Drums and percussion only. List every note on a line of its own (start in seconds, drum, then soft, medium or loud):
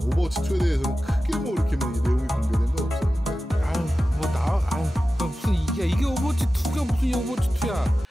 0.00 cabasa soft
0.12 kick loud
0.12 cabasa soft
0.25 cabasa soft
0.36 closed hi-hat medium
0.36 cabasa medium
0.49 cabasa soft
0.60 kick loud
0.60 cabasa soft
0.73 cabasa soft
0.84 closed hi-hat medium
0.84 cabasa medium
0.97 cabasa soft
1.08 kick loud
1.08 cabasa soft
1.21 cabasa soft
1.33 closed hi-hat medium
1.33 cabasa medium
1.46 cabasa soft
1.57 kick loud
1.57 cabasa soft
1.70 cabasa soft
1.81 closed hi-hat medium
1.81 cabasa medium
1.94 cabasa soft
2.05 kick loud
2.05 cabasa soft
2.18 cabasa soft
2.29 closed hi-hat medium
2.29 cabasa medium
2.42 cabasa soft
2.54 kick loud
2.54 cabasa soft
2.67 cabasa soft
2.78 closed hi-hat medium
2.78 cabasa medium
2.91 cabasa soft
3.02 kick loud
3.02 cabasa soft
3.15 cabasa soft
3.26 closed hi-hat medium
3.26 cabasa medium
3.39 cabasa soft
3.50 kick loud
3.50 ride soft
3.50 cabasa soft
3.63 cabasa soft
3.75 closed hi-hat medium
3.75 ride medium
3.75 cabasa medium
3.88 cabasa soft
3.99 kick loud
3.99 ride soft
3.99 cabasa soft
4.12 cabasa soft
4.23 closed hi-hat medium
4.23 ride medium
4.23 cabasa medium
4.36 cabasa soft
4.47 kick loud
4.47 ride soft
4.47 cabasa soft
4.60 cabasa soft
4.71 closed hi-hat medium
4.71 ride medium
4.71 cabasa medium
4.84 cabasa soft
4.96 kick loud
4.96 ride soft
4.96 cabasa soft
5.08 cabasa soft
5.20 closed hi-hat medium
5.20 ride medium
5.20 cabasa medium
5.33 cabasa soft
5.44 kick loud
5.44 ride soft
5.44 cabasa soft
5.57 cabasa soft
5.68 closed hi-hat medium
5.68 ride medium
5.68 cabasa medium
5.81 cabasa soft
5.92 kick loud
5.92 ride soft
5.92 cabasa soft
6.05 cabasa soft
6.16 closed hi-hat medium
6.16 ride medium
6.16 cabasa medium
6.29 cabasa soft
6.41 kick loud
6.41 ride soft
6.41 cabasa soft
6.54 cabasa soft
6.65 closed hi-hat medium
6.65 ride medium
6.65 cabasa medium
6.78 cabasa soft
6.89 kick loud
6.89 ride soft
6.89 cabasa soft
7.02 cabasa soft
7.13 closed hi-hat medium
7.13 ride medium
7.13 cabasa medium
7.26 cabasa soft
7.37 kick loud
7.37 ride soft
7.37 cabasa soft
7.50 cabasa soft
7.62 closed hi-hat medium
7.62 ride medium
7.62 cabasa medium
7.75 cabasa soft
7.86 kick loud
7.86 ride soft
7.86 cabasa soft
7.99 cabasa soft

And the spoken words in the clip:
오버워치 2에 대해서는 크게 뭐 이렇게 막이 내용이 공개된 건 없었는데, 아유 뭐나 아유 그냥 무슨 이게 이게 오버워치 2가 무슨 오버워치 2야